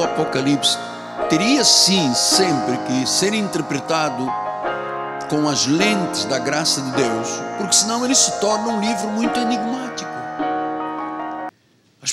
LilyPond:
<<
  \new Staff \with { instrumentName = "Grand piano" } { \time 6/8 \key bes \minor \tempo 4. = 52 << { r2 <f'' bes''>8 <ees'' aes''>16 <c'' f''>16~ | <c'' f''>16 r4. r16 ges''16 <f'' bes''>16 <ges'' aes'' c'''>16 <ees'' aes''>16~ | <ees'' aes''>16 r2 r8. | r4. <bes' ees''>16 <c'' f''>16 <ees'' aes'' bes''>16 <f'' aes'' bes''>16 <ees'' f'' aes''>16 <c'' f''>16~ |
<c'' f''>16 r4. r16 <bes'' ees'''>16 <aes'' des'''>16 <f'' bes''>16 <des'' ges''>16 | } \\ { <des' f' aes' bes' f''>4 r8 <des' f' aes' bes' ees''>4 r8 | <ees' ges' aes' c'' ges''>4 r2 | <des' f' aes' c'' f''>4 r8 <ees' f' a' c'' f''>4 r8 | <des' f' aes' bes' fes'' f''>4 r2 |
<ees' ges' bes' des'' f'' ges''>4 r8 <ees' ges' bes' des'' ges''>4 r8 | } >> }
  \new Staff \with { instrumentName = "Grand piano" } { \clef bass \time 6/8 \key bes \minor <bes,, bes,>2. | <aes,, aes,>2. | <des, des>4. <f,, f,>4. | <bes,, bes,>2. |
<ees, ees>2. | }
>>